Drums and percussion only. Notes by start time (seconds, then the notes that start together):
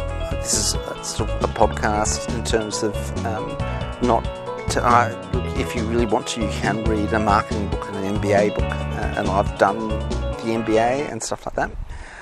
0.08 closed hi-hat
0.31 kick, closed hi-hat
0.42 closed hi-hat
0.53 snare, closed hi-hat
0.74 kick, closed hi-hat
0.86 closed hi-hat
0.98 closed hi-hat
1.09 snare
1.19 kick, closed hi-hat
1.30 closed hi-hat
1.41 snare, closed hi-hat
1.63 kick, closed hi-hat
1.74 closed hi-hat
1.84 closed hi-hat
2.06 kick, closed hi-hat
2.18 closed hi-hat
2.28 snare, closed hi-hat
2.50 kick, closed hi-hat
2.61 closed hi-hat
2.72 closed hi-hat
2.94 closed hi-hat
3.05 closed hi-hat
3.16 snare, closed hi-hat
3.39 closed hi-hat
3.50 closed hi-hat
3.60 kick, closed hi-hat
3.81 kick, closed hi-hat
3.92 closed hi-hat
4.03 snare, closed hi-hat
4.24 kick, closed hi-hat
4.35 closed hi-hat
4.46 closed hi-hat
4.57 snare
4.68 kick, closed hi-hat
4.79 closed hi-hat
4.89 snare, closed hi-hat
5.11 closed hi-hat
5.22 closed hi-hat
5.34 kick, closed hi-hat
5.56 kick, closed hi-hat
5.67 closed hi-hat
5.77 snare, closed hi-hat
5.98 kick, closed hi-hat
6.09 closed hi-hat
6.21 closed hi-hat
6.42 closed hi-hat
6.53 closed hi-hat
6.64 snare, closed hi-hat
6.86 kick, closed hi-hat
6.97 closed hi-hat
7.08 closed hi-hat
7.29 kick, closed hi-hat
7.40 closed hi-hat
7.51 snare, closed hi-hat
7.72 kick, closed hi-hat
7.83 closed hi-hat
7.93 closed hi-hat
8.15 kick, closed hi-hat
8.27 closed hi-hat
8.37 snare, closed hi-hat
8.59 kick, closed hi-hat
8.70 closed hi-hat
8.80 closed hi-hat
9.02 kick, closed hi-hat
9.14 closed hi-hat
9.25 snare, closed hi-hat
9.46 kick, closed hi-hat
9.57 closed hi-hat
9.68 closed hi-hat
9.79 snare
9.90 closed hi-hat
10.00 closed hi-hat
10.11 snare, closed hi-hat
10.33 closed hi-hat
10.44 closed hi-hat